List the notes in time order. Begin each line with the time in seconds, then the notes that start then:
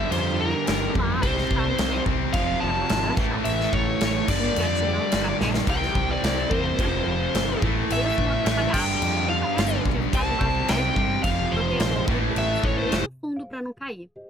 Already playing: G2 D3 G3 E5
0.11 F2 C5, crash
0.40 A#4
0.66 G1 G2 D3 G3, snare, crash
0.95 F2, kick
1.22 C2 C3 G3 C4 C5, kick, crash
1.38 snare
1.51 C2, kick
1.78 C2, snare, crash
2.06 C2 C3 G3 C4, kick
2.33 F1 F2 C3 F5, kick, crash
2.38 F3
2.60 F1 A5
2.89 G#1, snare, crash
3.17 A1 A2 E3 A3, kick
3.45 A1 E5, crash
3.60 snare
3.73 A1 C#5, kick
4.01 A1 A2 E3, snare, crash
4.05 A3
4.28 G1 G2 D3 G3 D5, kick, crash
4.56 F2, crash
5.12 G1 G2 D3 G3, snare, crash
5.41 A#1, snare
5.54 snare
5.66 C2 C3 G3 C4 G5, kick, crash
5.83 snare
5.95 C2, kick
6.11 D5
6.23 C2, snare, crash
6.50 E2 C3 G3 C4 C5, kick
6.79 F1 F2 C3 F3, kick, crash
7.06 F1
7.34 G1, snare, crash
7.61 A1 A2 E3 A3, kick
7.90 A1 E5, crash
8.18 A1, kick
8.46 A1 A2 E3 A3, snare, crash
8.73 G1 G2 D3 G3 G5, kick, crash
9.02 F2, crash
9.29 F5
9.56 G1 G2 D3 G3, snare, crash
9.85 B1, kick
10.13 C2 C3 G3 C4 A5, kick, crash
10.41 C2, kick
10.68 C2 G5, snare, crash
10.96 G2 C3 G3 C4, kick
11.23 F1 F2 C3 F3 F5, kick, crash
11.52 F1 C5
11.79 A#1, snare, crash
12.08 A1 A2 E3 A3, kick
12.36 A1 E5, crash
12.63 A1 C#5, kick
12.78 C5
12.91 F1 A2 E3 A3, snare, crash